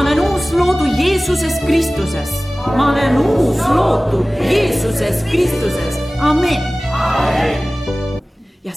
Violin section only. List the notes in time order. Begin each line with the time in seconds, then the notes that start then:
Already playing: D5
0.57 F#5
1.27 E5
1.95 D5
2.67 C#5
5.44 D5
6.15 F#5
6.83 E5
7.53 D5